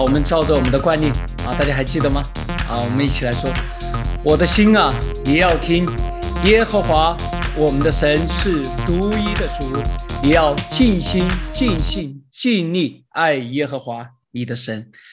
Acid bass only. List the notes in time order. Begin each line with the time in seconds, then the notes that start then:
0.07 A#2
0.17 F2
0.42 F2
0.55 F3
0.66 F1
1.04 A#2
1.14 F2
1.38 F2
1.52 F3
1.63 F1
2.00 A#2
2.11 F2
2.35 D#2
2.49 F3
2.73 G#2
2.97 C3
3.08 F2
3.32 F2
3.46 F3
3.56 F2
3.94 A#2
4.04 F2
4.29 F2
4.42 F3
4.53 F2
4.91 A#2
5.01 F2
5.26 F2
5.39 F3
5.50 F2
5.88 A#2
5.98 F2
6.22 F2
6.36 F3
6.46 F2
6.84 A#2
6.95 F2
7.19 F2
7.33 F3
7.43 F2
7.81 A#2
7.92 F2
8.16 F2
8.29 F3
8.40 F2
8.78 A#2
8.88 F2
9.13 F2
9.26 F3
9.37 F2
9.74 A#2
9.85 F2
10.09 D#2
10.23 F2
10.34 C3
10.58 G#2
10.71 D#3
10.82 F2
11.06 F2
11.20 F3
11.30 F2
11.68 A#2
11.79 F2